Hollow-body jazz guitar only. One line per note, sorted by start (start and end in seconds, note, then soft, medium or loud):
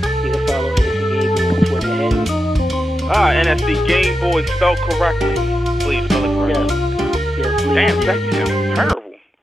2.11 2.24 D#3 medium
2.11 2.24 A3 medium
2.11 2.25 D4 medium
5.21 5.34 G#3 medium
5.21 5.34 D4 medium
5.21 5.35 G4 medium
6.10 6.66 G#3 medium
6.10 6.66 D4 medium
6.10 6.67 G4 medium
6.99 7.12 G#3 medium
6.99 7.12 D4 medium
6.99 7.12 G4 medium
8.32 8.73 G#3 medium
8.32 8.74 D4 medium
8.32 8.74 G4 medium
8.76 8.93 D#3 medium
8.76 8.93 A3 medium